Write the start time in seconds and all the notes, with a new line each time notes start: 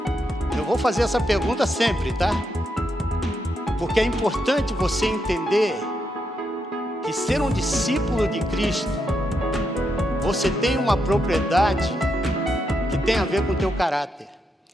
0.05 C#2 C#4 E4 G#4 F#5, kick, closed hi-hat
0.18 C#2, closed hi-hat
0.29 kick, closed hi-hat
0.41 C#2 C#4 E4 G#4, closed hi-hat
0.50 C#2 G#5, snare, closed hi-hat
0.64 closed hi-hat
0.74 C#2 C#4 E4 G#4, closed hi-hat
0.86 closed hi-hat
0.95 C#2 C#4 E4 G#4 G#5, kick, closed hi-hat
1.09 closed hi-hat
1.18 C#2 A5, kick, closed hi-hat
1.31 C#2 C#4 E4 G#4, closed hi-hat
1.40 C#2 G#5, snare, closed hi-hat
1.53 closed hi-hat
1.64 D#2, closed hi-hat
1.76 C#4 E4 G#4, closed hi-hat
1.86 E2 B3 E4 G#4 B5, kick, closed hi-hat
1.98 E2, closed hi-hat
2.10 kick, closed hi-hat
2.21 E2 B3 E4 G#4, closed hi-hat
2.31 E2 B5, snare, closed hi-hat
2.44 closed hi-hat
2.55 E2 B3 E4 G#4, closed hi-hat
2.66 closed hi-hat
2.77 E2 B3 E4 G#4 E6, kick, closed hi-hat
2.89 closed hi-hat
3.00 E2, kick, closed hi-hat
3.11 E2 B3 E4 G#4, closed hi-hat
3.22 E2, snare, closed hi-hat
3.34 closed hi-hat
3.45 E2, closed hi-hat
3.56 B3 E4 G#4, closed hi-hat
3.67 F#1 C#4 F#4 A4 G#5, kick, closed hi-hat
3.79 F#1, closed hi-hat
3.89 A5, kick, closed hi-hat
4.01 F#1 C#4 F#4 A4, closed hi-hat
4.12 F#1, snare, closed hi-hat
4.24 closed hi-hat
4.34 F#1 C#4 F#4 A4 C#6, closed hi-hat
4.47 closed hi-hat
4.58 F#1 C#4 F#4 A4, kick, closed hi-hat
4.69 closed hi-hat
4.79 F#1 C#6, kick, closed hi-hat
4.91 F#1 C#4 F#4 A4, closed hi-hat
5.02 F#1 B5, snare, closed hi-hat
5.14 closed hi-hat
5.24 F#1 A5, closed hi-hat
5.37 C#4 F#4 A4, closed hi-hat
5.46 B3 E4 G#4 G#5
5.69 F#5
5.82 B3 E4 G#4
6.16 B3 E4 G#4
6.38 B3 E4 G#4
6.72 B3 E4 G#4
7.04 A4
7.17 B3 E4 F#4
7.28 A1 C#3 E3 A3 C#4 E4 A4, kick, closed hi-hat, crash
7.40 A3
7.51 A2 C#4, kick, closed hi-hat
7.62 C#4 E4 A4
7.72 A1 E3 C#5, snare, closed hi-hat
7.96 A1 A3 C#4 E4 A4, closed hi-hat
8.07 A1
8.17 A1 E3 E5, closed hi-hat
8.30 A3
8.41 A1 C#4, kick, closed hi-hat
8.53 C#4 E4 A4
8.62 A1 E3 D#5, snare, closed hi-hat
8.75 C#4 E4 A4
8.86 F#1 A3, open hi-hat
8.98 E5
9.08 E1 E3 G#3 B3 E4 G#4 C#5, kick, closed hi-hat
9.20 B3
9.31 E2 C#4, kick, closed hi-hat
9.41 B3 E4 G#4 C#5
9.54 E1 E3, snare, clap, closed hi-hat
9.75 E1 B3 E4 G#4 B4, closed hi-hat
9.88 E1
9.98 E1 E3 C#5, kick, closed hi-hat
10.11 B3
10.22 E1 C#4, closed hi-hat
10.33 B3 E4 B4
10.44 E1 E3, snare, clap, closed hi-hat
10.56 B3 E4 G#4
10.65 B1 B3 B4, open hi-hat
10.78 E5
10.89 C#2 E3 C#4 E4 G#4, kick, closed hi-hat
11.01 B3
11.12 C#3 C#4, kick, closed hi-hat
11.23 C#4 E4 G#4
11.33 C#2 E3 C#5, snare, clap, closed hi-hat
11.57 C#2 B3 C#4 E4 F#4, closed hi-hat
11.68 C#2
11.78 C#2 E3 E5, closed hi-hat
11.91 B3
12.01 C#2 C#4 E5, kick, closed hi-hat
12.13 C#4 E4 F#4
12.25 C#2 E3, snare, clap, closed hi-hat
12.36 C#4 E4 G#4
12.46 B1 B3 F#5, open hi-hat
12.59 E5
12.68 C#2 E3 C#4 E4 G#4 E5, kick, closed hi-hat
12.81 B3
12.92 C#3 C#4, kick, closed hi-hat
13.03 C#4 E4 F#4
13.15 C#2 E3, snare, clap, closed hi-hat
13.37 C#2 B3 C#4 E4 G#4, closed hi-hat
13.49 C#2
13.60 kick, snare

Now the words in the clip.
Eu vou fazer essa pergunta sempre, tá? Porque é importante você entender que ser um discípulo de Cristo, você tem uma propriedade que tem a ver com o teu caráter.